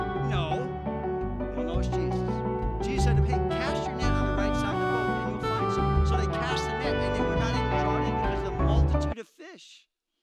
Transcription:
0.00 0.13 A1 medium
0.00 0.13 G3 medium
0.00 0.12 F#4 loud
0.00 0.13 G4 medium
0.00 0.13 G5 medium
0.15 0.32 C#2 medium
0.15 0.44 G3 medium
0.15 0.45 G4 medium
0.15 0.45 G5 medium
0.33 1.16 D2 medium
0.51 0.80 F#3 medium
0.51 0.80 F#4 medium
0.51 0.80 F#5 medium
0.86 1.00 A3 medium
0.86 1.00 A4 medium
0.86 1.01 D5 medium
1.03 1.32 F#3 medium
1.03 1.32 F#4 medium
1.03 1.32 F#5 medium
1.21 1.70 G1 medium
1.40 1.54 B3 medium
1.40 1.54 B4 medium
1.40 1.54 D5 medium
1.57 1.85 B3 medium
1.57 1.86 B4 medium
1.57 1.86 D5 medium
1.74 2.56 B1 medium
1.92 2.06 F#3 medium
1.92 2.06 F#4 medium
1.92 2.07 F#5 medium
2.10 2.24 F#3 medium
2.10 2.24 F#4 medium
2.10 2.25 F#5 medium
2.28 2.42 A3 medium
2.28 2.42 A4 medium
2.28 2.42 B4 medium
2.45 2.74 A3 medium
2.45 2.74 A4 medium
2.45 2.74 B4 medium
2.62 2.95 A1 medium
2.80 2.94 G3 medium
2.80 2.94 G4 medium
2.80 2.94 G5 medium
2.98 3.14 C#2 medium
2.98 3.26 G3 medium
2.98 3.26 G4 medium
2.98 3.27 G5 medium
3.14 3.97 D2 medium
3.32 3.61 F#3 medium
3.32 3.61 F#4 medium
3.32 3.61 F#5 medium
3.50 3.83 E4 medium
3.67 3.82 A3 medium
3.67 3.82 A4 medium
3.67 3.82 D5 medium
3.85 4.14 F#3 medium
3.85 4.14 F#4 medium
3.85 4.14 F#5 medium
4.02 4.51 G1 medium
4.02 4.35 D4 medium
4.21 4.35 B3 medium
4.21 4.35 B4 medium
4.21 4.35 D5 medium
4.37 4.66 B3 medium
4.37 4.73 D4 medium
4.37 4.67 B4 medium
4.37 4.67 D5 medium
4.54 5.37 B1 medium
4.72 4.87 F#3 medium
4.72 5.25 F#4 loud
4.72 4.87 F#4 medium
4.72 4.87 F#5 medium
4.90 5.04 F#3 medium
4.90 5.05 F#4 medium
4.90 5.05 F#5 medium
5.08 5.22 A3 medium
5.08 5.22 A4 medium
5.08 5.23 B4 medium
5.26 5.54 A3 medium
5.26 5.54 A4 medium
5.26 5.55 B4 medium
5.42 5.75 A1 medium
5.42 5.61 A4 loud
5.59 5.75 G3 medium
5.59 6.13 G4 medium
5.59 5.75 G4 medium
5.59 5.75 G5 medium
5.77 5.94 C#2 medium
5.77 6.07 G3 medium
5.77 6.07 G4 medium
5.77 6.07 G5 medium
5.95 6.78 D2 medium
6.13 6.28 F#3 medium
6.13 6.28 F#4 medium
6.13 6.28 F#5 medium
6.29 6.59 E3 loud
6.29 6.39 A3 medium
6.29 6.39 F#4 loud
6.48 6.81 C#4 medium
6.48 6.77 F#4 medium
6.48 6.82 A4 loud
6.48 6.77 F#5 medium
6.48 6.78 F#6 medium
6.83 7.32 G1 medium
6.83 7.02 D3 medium
6.83 7.12 D4 medium
6.83 7.33 D4 medium
6.83 7.33 B4 loud
6.83 7.12 D5 medium
6.83 7.13 D6 medium
7.19 7.47 E3 medium
7.19 7.48 B3 medium
7.19 7.48 B4 medium
7.19 7.48 B5 medium
7.36 8.18 B1 medium
7.36 7.53 D4 medium
7.36 7.53 B4 loud
7.54 7.68 B3 medium
7.54 8.20 D4 medium
7.54 8.20 A4 loud
7.54 7.68 B4 medium
7.54 7.68 B5 medium
7.70 7.99 D3 loud
7.70 8.00 F#3 medium
7.70 8.00 F#4 medium
7.70 8.00 F#5 medium
8.07 8.21 A3 medium
8.07 8.21 A4 medium
8.07 8.21 A5 medium
8.22 8.56 A1 loud
8.22 8.41 D3 loud
8.22 8.53 G4 medium
8.22 8.53 G5 medium
8.22 8.53 G6 medium
8.58 8.75 C#2 medium
8.58 8.87 E3 medium
8.58 8.88 C#4 medium
8.58 8.88 C#5 medium
8.58 8.88 C#6 medium
8.76 9.14 D2 medium
8.94 9.14 D4 medium
8.94 9.14 D5 medium
8.94 9.14 D6 medium

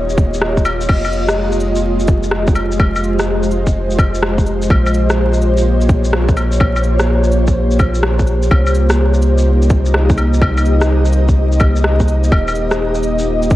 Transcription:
0.00 0.87 D#1 medium
0.00 1.82 A#3 medium
0.00 10.06 F4 medium
0.00 0.89 G4 medium
0.00 0.90 C#5 medium
0.00 5.97 D#5 medium
0.10 shaker soft
0.18 kick loud
0.18 cabasa medium
0.34 shaker medium
0.42 cross-stick loud
0.57 kick medium
0.57 shaker soft
0.65 cabasa medium
0.65 claves medium
0.81 cabasa soft
0.81 shaker medium
0.89 4.69 F1 medium
0.89 4.70 G#3 medium
0.89 kick loud
0.89 crash loud
0.89 claves medium
1.05 claves soft
1.05 shaker soft
1.13 cabasa medium
1.28 cross-stick loud
1.28 shaker medium
1.44 13.55 G4 medium
1.52 shaker soft
1.60 cabasa medium
1.76 shaker medium
2.00 cabasa soft
2.00 shaker soft
2.08 kick loud
2.08 cabasa medium
2.23 shaker medium
2.31 12.32 C5 medium
2.31 cross-stick loud
2.47 kick loud
2.47 shaker soft
2.55 cabasa medium
2.55 claves soft
2.72 shaker medium
2.80 kick loud
2.80 claves medium
2.96 claves soft
2.96 shaker soft
3.04 cabasa medium
3.19 cross-stick loud
3.19 shaker medium
3.43 shaker soft
3.51 cabasa medium
3.67 kick medium
3.67 shaker medium
3.91 shaker soft
3.99 kick loud
3.99 cabasa medium
3.99 claves medium
4.15 shaker medium
4.23 cross-stick loud
4.38 kick medium
4.38 shaker soft
4.46 cabasa medium
4.62 cabasa soft
4.62 shaker medium
4.70 8.50 A#1 medium
4.70 13.55 A#3 medium
4.70 kick loud
4.70 claves medium
4.86 claves soft
4.86 shaker soft
4.94 cabasa medium
5.06 8.51 C#5 medium
5.10 cross-stick loud
5.10 shaker medium
5.34 shaker soft
5.42 cabasa medium
5.58 shaker medium
5.81 cabasa soft
5.81 shaker soft
5.89 kick loud
5.89 cabasa medium
6.05 shaker medium
6.13 cross-stick loud
6.29 kick loud
6.29 shaker soft
6.37 cabasa medium
6.37 claves soft
6.52 shaker medium
6.60 kick loud
6.60 claves medium
6.76 claves soft
6.76 shaker soft
6.84 cabasa medium
7.00 cross-stick loud
7.00 shaker medium
7.24 shaker soft
7.32 cabasa medium
7.47 kick medium
7.47 shaker medium
7.71 shaker soft
7.79 kick loud
7.79 cabasa medium
7.79 claves soft
7.95 shaker medium
8.03 cross-stick loud
8.19 kick medium
8.19 shaker soft
8.27 cabasa medium
8.43 cabasa soft
8.43 shaker medium
8.51 12.31 C2 medium
8.51 kick loud
8.51 claves medium
8.67 claves soft
8.67 shaker soft
8.75 13.50 D#4 medium
8.75 cabasa medium
8.90 cross-stick loud
8.90 shaker medium
8.95 13.55 D#5 medium
9.14 shaker soft
9.22 cabasa medium
9.38 shaker medium
9.62 cabasa soft
9.62 shaker soft
9.70 kick loud
9.70 cabasa medium
9.86 shaker medium
9.94 cross-stick loud
10.10 kick loud
10.10 shaker soft
10.18 cabasa medium
10.18 claves soft
10.34 shaker medium
10.42 kick loud
10.42 claves medium
10.57 claves soft
10.57 shaker soft
10.66 cabasa medium
10.81 cross-stick loud
10.81 shaker medium
11.05 shaker soft
11.13 cabasa medium
11.29 kick medium
11.29 shaker medium
11.52 shaker soft
11.60 kick loud
11.60 cabasa medium
11.60 claves medium
11.76 shaker medium
11.84 cross-stick loud
12.00 kick medium
12.00 shaker soft
12.08 cabasa medium
12.24 cabasa soft
12.24 shaker medium
12.32 13.55 D#1 medium
12.32 kick loud
12.32 claves medium
12.48 claves soft
12.48 shaker soft
12.55 cabasa medium
12.71 13.55 F4 medium
12.71 cross-stick loud
12.71 shaker medium
12.95 shaker soft
13.03 cabasa medium
13.19 shaker medium
13.43 cabasa soft
13.43 shaker soft
13.50 kick loud
13.50 cabasa medium

